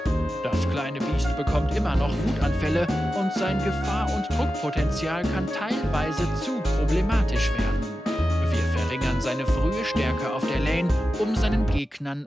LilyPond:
<<
  \new Staff \with { instrumentName = "Trumpet" } { \time 5/4 \key ges \lydian \tempo 4 = 127 c''2 c''8 f''4. r4 | des''4 ges''4 f''4 ges''4 f''4 | ees''4 r8 des''8 aes'2~ aes'8 r8 | r8 cis''4 r8 ees''4 cis''8 ces''4 c''8~ |
c''1 r4 | }
  \new Staff \with { instrumentName = "Flugelhorn" } { \time 5/4 \key ges \lydian r1 r4 | r1 r4 | r2. aes'8 c''8 des''8 a'8~ | a'16 r1 r8. |
r8 aes'4. bes'4 aes'8 ges'4 aes'8 | }
  \new Staff \with { instrumentName = "Tine electric piano" } { \time 5/4 \key ges \lydian <des' ees' aes'>4 <des' ees' aes'>4 <ees' aes' des''>4 <ees' aes' des''>4 <ees' aes' c''>4 | <ees' aes' des''>4 <ees' aes' c''>4 <ees' aes' des''>4 <ees' aes' des''>4 <ees' aes' des''>4 | <ees' aes' des''>4 <ees' aes' des''>4 <ees' aes' c''>4 <ees' aes' des''>4 <ees' aes' des''>4 | <ees' aes' cis''>4 <ees' aes' cis''>4 <ees' aes' cis''>4 <ees' aes' cis''>4 <ees' aes' cis''>4 |
<ees' aes' c''>4 <ees' aes' c''>4 <ees' aes' c''>4 <ees' aes' c''>4 <ees' aes' c''>4 | }
  \new Staff \with { instrumentName = "Grand piano" } { \time 5/4 \key ges \lydian ees'4 des'8 ees'8 f'8 des'4 ees'8 f'8 ees'8 | ees'4 des'8 ees'8 f'8 des'4 ees'8 f'8 ees'8 | ees'4 des'8 ees'8 f'8 des'4 ees'8 f'8 ees'8 | ees'4 cis'8 ees'8 e'8 cis'4 ees'8 e'8 ees'8 |
ees'4 c'8 des'8 ees'8 c'4 ees'8 f'8 ees'8 | }
  \new Staff \with { instrumentName = "Analog synth bass" } { \clef bass \time 5/4 \key ges \lydian ees,8 r8 f,8 r8. bes,,8 r16 des,8 c,8 bes,,8 aes,,8 | ges,,4 ees,8 r8. des,4.~ des,16 ees,8 r8 | c,8 r8 des,8 r8. ges,,8 r16 aes,,8 r8 aes,,4 | a,,4 ges,,8 r8. e,4.~ e,16 ges,,8 r8 |
aes,,8 r8 ees,8 r8. aes,,8 r16 c,8 r8 aes,,4 | }
  \new DrumStaff \with { instrumentName = "Drums" } \drummode { \time 5/4 <hh bd>8 hh8 <hh sn>8 hh8 <hh sn>8 hh8 <hh bd sn>8 hh8 \tuplet 3/2 { <bd sn>8 sn8 sn8 } | <hh bd>8 hh8 <hh sn>8 hh8 <hh sn>8 hh8 hh8 hh8 <hh sn>8 hh8 | <hh bd>8 hh8 <hh sn>8 hh8 <hh sn>8 hh8 hh8 hh8 hh8 hh8 | <hh bd>8 hh8 <hh sn>8 hh8 <hh sn>8 hh8 hh8 hh8 hh8 hh8 |
<hh bd>8 hh8 <hh sn>8 hh8 <hh sn>8 <hh sn>8 <hh bd>8 <hh sn>8 \tuplet 3/2 { <bd sn>8 toml8 tomfh8 } | }
>>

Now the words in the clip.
Das kleine Biest bekommt immer noch Wutanfälle und sein Gefahr- und Druckpotenzial kann teilweise zu problematisch werden. Wir verringern seine frühe Stärke auf der Lane, um seinen Gegnern